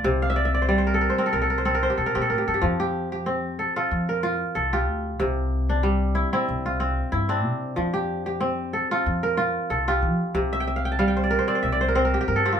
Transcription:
0.00 0.36 F4 medium
0.00 0.71 A4 medium
0.00 0.36 D5 medium
0.04 1.07 C2 medium
0.04 2.38 C3 medium
0.22 0.51 F5 medium
0.30 0.45 E5 medium
0.36 0.54 D5 medium
0.45 1.48 E5 medium
0.54 0.68 D5 medium
0.62 0.78 C5 medium
0.69 2.67 G3 medium
0.69 1.79 D5 medium
0.78 1.09 C5 medium
0.87 1.01 A#4 medium
0.94 1.25 A4 medium
1.01 1.18 A#4 medium
1.10 1.58 C5 medium
1.18 1.65 C4 medium
1.18 1.32 A#4 medium
1.26 1.41 A4 medium
1.33 1.85 C2 medium
1.33 1.50 A#4 medium
1.42 1.65 A4 medium
1.50 1.71 A#4 medium
1.58 1.82 C5 medium
1.65 2.15 C4 medium
1.65 1.97 A4 medium
1.75 2.04 A#4 medium
1.83 3.02 C5 medium
1.90 2.15 G4 medium
1.98 2.14 C3 medium
1.98 2.21 A4 medium
2.06 2.28 A#4 medium
2.15 2.29 A#2 medium
2.15 3.26 C4 medium
2.15 2.38 G4 medium
2.22 2.47 A4 medium
2.30 2.46 A2 medium
2.30 2.54 A#4 medium
2.38 2.54 G4 medium
2.48 2.61 G2 medium
2.48 3.59 A4 medium
2.54 2.79 G4 medium
2.62 3.65 F2 loud
2.62 4.96 F3 medium
2.80 3.12 G4 medium
3.12 4.53 G4 medium
3.26 5.06 C4 medium
3.59 3.76 A4 medium
3.76 4.23 F4 medium
3.76 4.55 A4 medium
3.91 4.42 F2 medium
4.09 4.61 A#4 medium
4.23 4.73 F4 medium
4.55 4.88 C2 loud
4.55 5.87 A4 medium
4.73 6.21 F4 medium
4.73 6.14 G4 medium
4.88 5.13 D2 medium
5.20 6.22 C2 loud
5.20 7.54 C3 medium
5.69 7.29 D4 medium
5.83 7.82 G3 medium
6.15 6.33 E4 medium
6.33 6.80 C4 medium
6.33 7.12 E4 medium
6.49 7.00 C2 loud
6.66 7.18 F4 medium
6.80 7.29 C4 medium
7.12 7.45 G2 medium
7.12 7.82 E4 medium
7.29 8.40 C4 medium
7.29 8.97 D4 medium
7.45 7.71 C3 medium
7.76 8.80 F2 loud
7.76 10.10 F3 medium
7.94 8.26 G4 medium
8.26 9.67 G4 medium
8.41 10.21 C4 medium
8.73 8.91 A4 medium
8.91 9.37 F4 medium
8.91 9.70 A4 medium
9.06 9.57 F2 medium
9.23 9.76 A#4 medium
9.37 9.87 F4 medium
9.70 10.04 C2 medium
9.70 11.02 A4 medium
9.88 10.59 F4 medium
9.88 11.29 G4 medium
10.02 10.28 F3 medium
10.34 11.37 C2 medium
10.34 12.60 C3 medium
10.53 10.67 E5 medium
10.60 10.85 G5 medium
10.67 11.05 E5 medium
10.76 10.99 F5 medium
10.85 11.07 G5 medium
10.92 11.37 A5 medium
10.99 12.60 G3 medium
10.99 11.69 F5 medium
11.08 12.01 G5 medium
11.17 11.38 C5 medium
11.24 11.47 D5 medium
11.31 11.88 A#4 medium
11.39 11.55 C5 medium
11.48 11.95 C4 medium
11.48 11.72 D5 medium
11.55 11.80 C5 medium
11.63 12.15 C2 loud
11.63 12.58 E5 medium
11.72 12.60 D5 medium
11.81 11.95 C5 medium
11.88 12.04 A#4 medium
11.95 12.45 C4 medium
11.95 12.60 C5 medium
12.05 12.27 A#4 medium
12.14 12.20 G4 medium
12.21 12.45 G4 medium
12.28 12.60 G2 medium
12.28 12.60 A#4 medium
12.36 12.59 A4 medium
12.45 12.60 C4 medium
12.45 12.60 G4 medium
12.52 12.60 F4 medium

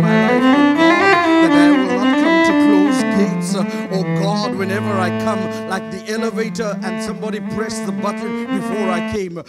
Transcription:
0.04 0.28 A3 loud
0.28 0.40 B3 loud
0.40 0.52 C4 loud
0.53 0.78 D4 loud
0.77 0.89 E4 loud
0.90 1.02 F4 medium
1.01 1.14 G4 loud
1.13 1.26 F4 medium
1.25 1.50 E4 loud
1.50 1.74 D4 medium
1.75 1.87 C4 medium
1.87 1.99 B3 medium
2.00 2.12 C4 loud
2.13 2.25 D4 medium
2.25 2.50 E4 loud
2.49 2.87 D4 medium
2.87 3.00 C4 medium
2.99 3.12 A3 medium
3.13 3.25 G3 medium
3.24 3.50 F3 medium
3.49 3.62 G3 medium
3.63 3.88 A3 medium
3.89 4.02 F3 medium
4.02 4.28 E3 medium
4.29 4.42 G#3 medium
4.43 4.48 B3 medium
4.57 5.33 A2 medium
4.57 5.88 A3 medium
6.17 6.29 A3 medium
6.31 6.43 G3 medium
6.43 6.69 F3 medium
6.70 6.82 G3 medium
6.83 7.07 A3 medium
7.09 7.20 F3 medium
7.21 7.45 G3 medium
7.46 7.58 A3 medium
7.59 7.71 A#3 medium
7.72 7.84 A3 medium
7.85 7.97 G3 medium
7.98 8.22 A3 medium
8.23 8.47 A#3 medium
8.47 8.59 C4 medium
8.61 8.72 A#3 medium
8.72 9.16 A3 medium

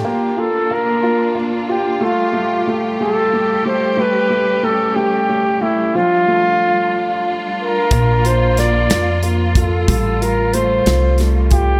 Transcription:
0.00 1.99 D4 medium
0.00 0.41 G4 medium
0.04 1.99 A#3 medium
0.04 0.69 A#3 medium
0.04 3.94 F4 medium
0.37 1.01 F4 medium
0.37 0.74 A4 medium
0.71 1.34 A#3 medium
0.71 1.37 A#4 loud
1.03 1.67 F4 medium
1.35 1.99 A#3 medium
1.69 2.01 F4 medium
1.69 2.00 G4 medium
2.01 7.87 G3 medium
2.01 2.32 A3 medium
2.01 2.73 F4 medium
2.01 5.91 G4 medium
2.33 2.66 A3 medium
2.67 2.99 A3 medium
3.01 3.32 A3 medium
3.01 3.62 A4 loud
3.33 3.64 A3 medium
3.65 3.96 A3 medium
3.65 4.01 C5 medium
3.97 4.29 A3 medium
3.97 5.92 C#4 medium
3.97 4.65 B4 loud
4.30 4.62 A3 medium
4.63 4.95 A3 medium
4.63 4.97 A4 medium
4.96 5.28 A3 medium
4.96 5.63 G4 loud
5.29 5.60 A3 medium
5.61 5.93 A3 medium
5.61 5.97 E4 medium
5.93 7.88 F3 medium
5.93 9.83 D4 medium
5.93 11.79 F4 medium
5.93 7.32 F4 loud
6.28 7.55 A3 medium
7.61 8.27 A#4 loud
7.91 8.86 A#1 loud
7.91 9.87 A#3 medium
7.91 8.57 A#3 medium
7.91 kick loud
7.91 closed hi-hat medium
8.25 8.89 F4 medium
8.25 8.60 C5 loud
8.25 closed hi-hat medium
8.57 9.22 A#3 medium
8.57 9.23 D5 loud
8.57 snare soft
8.57 closed hi-hat medium
8.90 9.84 F2 medium
8.90 9.55 F4 medium
8.90 snare loud
8.90 closed hi-hat medium
9.23 9.87 A#3 medium
9.23 closed hi-hat medium
9.55 9.88 F4 medium
9.55 10.23 A4 medium
9.55 kick medium
9.55 closed hi-hat medium
9.88 10.83 A1 loud
9.88 11.79 G3 medium
9.88 kick loud
9.88 closed hi-hat medium
10.21 10.85 F4 medium
10.21 10.55 A#4 medium
10.21 closed hi-hat medium
10.54 11.18 A3 medium
10.54 11.19 C5 loud
10.54 closed hi-hat medium
10.86 11.79 C2 loud
10.86 11.51 F4 medium
10.86 snare loud
10.86 closed hi-hat medium
11.18 11.79 A3 medium
11.18 snare soft
11.18 closed hi-hat medium
11.51 11.79 F4 medium
11.51 11.79 G4 loud
11.51 kick medium
11.51 closed hi-hat medium

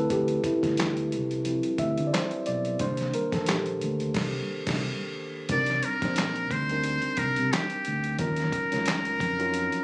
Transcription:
0.00 0.38 D2 loud
0.00 0.23 F3 medium
0.00 0.23 C4 soft
0.00 0.24 E4 medium
0.00 0.12 A4 medium
0.00 2.82 B4 medium
0.10 0.27 G4 medium
0.10 kick loud
0.10 closed hi-hat medium
0.28 closed hi-hat soft
0.44 0.76 E4 medium
0.44 kick medium
0.44 closed hi-hat medium
0.63 1.13 D2 medium
0.63 kick medium
0.63 snare soft
0.63 closed hi-hat soft
0.77 snare loud
0.77 clap medium
0.77 closed hi-hat medium
0.97 closed hi-hat soft
1.12 1.60 C2 medium
1.12 closed hi-hat medium
1.31 closed hi-hat soft
1.45 1.76 F3 soft
1.45 1.76 C4 soft
1.45 1.76 E4 medium
1.45 closed hi-hat medium
1.63 closed hi-hat soft
1.78 1.96 D2 medium
1.78 1.92 E5 loud
1.78 kick medium
1.78 closed hi-hat medium
1.98 2.12 D3 loud
1.98 closed hi-hat soft
2.07 2.13 D5 medium
2.13 2.48 C5 loud
2.13 snare loud
2.13 clap medium
2.13 closed hi-hat medium
2.31 closed hi-hat soft
2.46 2.78 B1 medium
2.46 2.81 D5 medium
2.46 closed hi-hat medium
2.65 closed hi-hat soft
2.79 3.11 C2 loud
2.79 3.77 D#3 medium
2.79 3.77 A#3 soft
2.79 3.78 D4 medium
2.79 3.15 C5 medium
2.79 kick loud
2.79 closed hi-hat medium
2.97 snare soft
2.97 closed hi-hat soft
3.14 3.33 A#4 medium
3.14 closed hi-hat medium
3.32 3.77 A#1 medium
3.32 3.48 A4 medium
3.32 kick medium
3.32 snare soft
3.32 closed hi-hat soft
3.46 5.12 G4 medium
3.46 snare loud
3.46 clap medium
3.46 closed hi-hat medium
3.66 closed hi-hat soft
3.81 4.12 D2 medium
3.81 closed hi-hat medium
4.00 closed hi-hat soft
4.14 4.39 C2 loud
4.14 kick loud
4.14 snare loud
4.14 crash medium
4.67 4.90 C2 loud
4.67 kick loud
4.67 snare loud
4.67 crash medium
5.49 5.80 C2 loud
5.49 5.89 G3 medium
5.49 5.89 C4 medium
5.49 5.89 D4 medium
5.49 5.90 D#4 medium
5.49 5.90 A#4 medium
5.49 5.86 D5 loud
5.49 kick loud
5.49 closed hi-hat medium
5.66 snare soft
5.66 closed hi-hat soft
5.83 6.53 A#4 loud
5.83 closed hi-hat medium
6.02 6.46 A#1 medium
6.02 6.51 G3 medium
6.02 6.52 C4 medium
6.02 6.52 D4 medium
6.02 6.53 D#4 medium
6.02 6.53 C5 medium
6.02 kick medium
6.02 snare soft
6.02 closed hi-hat soft
6.16 snare loud
6.16 clap medium
6.16 closed hi-hat medium
6.36 closed hi-hat soft
6.51 6.98 D2 medium
6.51 7.20 C5 loud
6.51 kick medium
6.51 closed hi-hat medium
6.69 7.72 G3 medium
6.69 7.72 C4 medium
6.69 7.72 D4 medium
6.69 7.73 D#4 medium
6.69 7.73 A#4 medium
6.69 closed hi-hat soft
6.84 closed hi-hat medium
7.02 closed hi-hat soft
7.17 7.35 C2 medium
7.17 7.54 A#4 medium
7.17 kick medium
7.17 closed hi-hat medium
7.36 7.51 C3 loud
7.36 closed hi-hat soft
7.53 8.19 G4 medium
7.53 snare loud
7.53 clap medium
7.53 closed hi-hat medium
7.70 closed hi-hat soft
7.85 8.17 D2 medium
7.85 closed hi-hat medium
8.04 closed hi-hat soft
8.18 8.50 D#2 medium
8.18 8.58 F#3 medium
8.18 8.58 C#4 medium
8.18 8.59 D#4 medium
8.18 8.59 F4 medium
8.18 9.84 A#4 medium
8.18 8.59 A#4 medium
8.18 kick loud
8.18 closed hi-hat medium
8.36 snare soft
8.36 closed hi-hat soft
8.52 kick medium
8.52 closed hi-hat medium
8.71 9.17 C#2 medium
8.71 9.21 F#3 medium
8.71 9.21 C#4 medium
8.71 9.22 D#4 medium
8.71 9.22 F4 medium
8.71 9.22 A#4 medium
8.71 snare soft
8.71 closed hi-hat soft
8.86 snare loud
8.86 clap medium
8.86 closed hi-hat medium
9.05 closed hi-hat soft
9.20 9.68 F2 medium
9.20 kick medium
9.20 closed hi-hat medium
9.39 9.84 C#4 medium
9.39 9.84 D#4 medium
9.39 9.84 F4 medium
9.39 9.84 F#4 medium
9.39 9.84 A#4 medium
9.39 closed hi-hat soft
9.54 closed hi-hat medium
9.72 closed hi-hat soft

